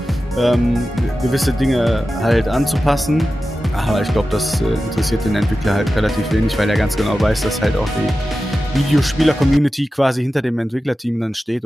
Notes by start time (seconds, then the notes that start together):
Already playing: F#2 F#3 C#4 G#4 C#5, riser
0.09 C#5, kick, snare, closed hi-hat
0.20 G#4, closed hi-hat
0.31 C#4 A#4 C#5, open hi-hat
0.42 C#4, closed hi-hat
0.53 F5 G#5, kick, snare, closed hi-hat
0.64 C#5, closed hi-hat
0.75 F#3 F5 G#5, open hi-hat
0.87 F#3, closed hi-hat
0.98 C#5, kick, snare, closed hi-hat
1.09 G#4 D#5 F#5, closed hi-hat
1.20 C#4, open hi-hat
1.31 G#3, closed hi-hat
1.42 F#4 D#5 F#5, kick, snare, closed hi-hat
1.53 C#5, closed hi-hat
1.64 C#4, open hi-hat
1.75 F#3, closed hi-hat
1.87 G#3, kick, snare, closed hi-hat
1.98 F#3, closed hi-hat
2.09 C#4 F5 G#5, open hi-hat
2.20 F#4, closed hi-hat
2.31 D#2 D#3 C#4 F#4 D#5 F5 F#5, kick, snare, closed hi-hat
2.42 C#4, closed hi-hat
2.53 A#3 D#5 F#5, open hi-hat
2.64 D#3, closed hi-hat
2.75 C#4, kick, snare, closed hi-hat
2.87 A#3 C#5 F5, closed hi-hat
2.98 D#4, open hi-hat
3.09 A#3, closed hi-hat
3.20 C#4 C#5 F5, kick, snare, closed hi-hat
3.31 D#4, closed hi-hat
3.42 D#3, open hi-hat
3.53 D#3, closed hi-hat
3.64 F#4, kick, snare, closed hi-hat
3.75 D#4, closed hi-hat
3.87 A#3 D#5 F#5, open hi-hat
3.98 A#3, closed hi-hat
4.09 C#4 F#4 D#5, kick, snare, closed hi-hat
4.20 F#4, closed hi-hat
4.31 D#3 F#4 D#5, open hi-hat
4.42 D#3, closed hi-hat
4.53 F#4, kick, snare, closed hi-hat
4.64 D#4 A#4 C#5, closed hi-hat
4.76 A#3, open hi-hat
4.87 F#3, closed hi-hat
4.98 C#4 F#4 A#4, kick, snare, closed hi-hat
5.09 F#4, closed hi-hat
5.20 A#3, open hi-hat
5.31 D#3, closed hi-hat
5.42 F#3, kick, snare, closed hi-hat
5.53 D#3, closed hi-hat
5.64 A#3 F4 G#4, open hi-hat
5.76 C#4, closed hi-hat
5.87 B2 D#3 F#3 D#4 B4 D#5 F#5, kick, snare, closed hi-hat
5.98 D#4, closed hi-hat
6.09 B3 B4 D#5, snare, open hi-hat
6.20 D#3, closed hi-hat
6.31 D#4, kick, snare, closed hi-hat
6.42 B3 A#4 C#5, closed hi-hat
6.53 F#4, snare, open hi-hat
6.64 B3, closed hi-hat
6.76 D#4 A#4 C#5, kick, snare, closed hi-hat
6.87 F#4, closed hi-hat
6.98 D#3, snare, open hi-hat
7.09 D#3, closed hi-hat
7.20 B4, kick, snare, closed hi-hat
7.31 F#4, closed hi-hat
7.42 B3 B4 D#5, snare, open hi-hat
7.53 B3, closed hi-hat
7.64 D#4 D#5 F#5 G#5, kick, snare, closed hi-hat
7.75 B4, closed hi-hat
7.87 D#3 D#5 F#5, snare, open hi-hat
7.98 D#3, closed hi-hat
8.09 B4, kick, snare, closed hi-hat
8.20 F#4 D#5 F#5, closed hi-hat
8.31 B3, snare, open hi-hat
8.42 F#3, closed hi-hat
8.53 D#4 D#5 F#5, kick, snare, closed hi-hat
8.64 B4, closed hi-hat
8.75 B3, snare, open hi-hat
8.87 D#3
8.98 F#3, kick, snare, closed hi-hat
9.09 D#3, closed hi-hat
9.20 B3 D#5 F#5, snare, open hi-hat
9.31 D#4, closed hi-hat
9.42 C#2 C#3 F3 G#3 F4 G#4 F5 G#5, kick, snare, closed hi-hat
9.53 F4, snare, closed hi-hat